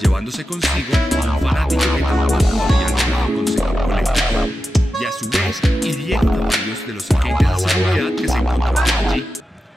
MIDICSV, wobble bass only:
0, 0, Header, 1, 2, 480
1, 0, Start_track
1, 0, Tempo, 588235
1, 38, Time_signature, 4, 2, 24, 8
1, 7672, End_track
2, 0, Start_track
2, 0, Title_t, "Wobble bass"
2, 0, Program_c, 0, 39
2, 518, Note_on_c, 0, 37, 96
2, 647, Note_off_c, 0, 37, 0
2, 911, Note_on_c, 0, 37, 95
2, 1127, Note_off_c, 0, 37, 0
2, 1152, Note_on_c, 0, 37, 98
2, 1607, Note_off_c, 0, 37, 0
2, 1632, Note_on_c, 0, 37, 92
2, 1945, Note_off_c, 0, 37, 0
2, 1959, Note_on_c, 0, 30, 94
2, 2185, Note_off_c, 0, 30, 0
2, 2198, Note_on_c, 0, 35, 102
2, 2664, Note_off_c, 0, 35, 0
2, 2921, Note_on_c, 0, 28, 100
2, 3418, Note_off_c, 0, 28, 0
2, 3418, Note_on_c, 0, 27, 100
2, 3626, Note_off_c, 0, 27, 0
2, 4357, Note_on_c, 0, 42, 98
2, 4486, Note_off_c, 0, 42, 0
2, 4993, Note_on_c, 0, 33, 99
2, 5065, Note_off_c, 0, 33, 0
2, 5079, Note_on_c, 0, 28, 98
2, 5305, Note_off_c, 0, 28, 0
2, 5799, Note_on_c, 0, 37, 97
2, 6025, Note_off_c, 0, 37, 0
2, 6039, Note_on_c, 0, 42, 96
2, 6505, Note_off_c, 0, 42, 0
2, 6757, Note_on_c, 0, 35, 98
2, 7464, Note_off_c, 0, 35, 0
2, 7672, End_track
0, 0, End_of_file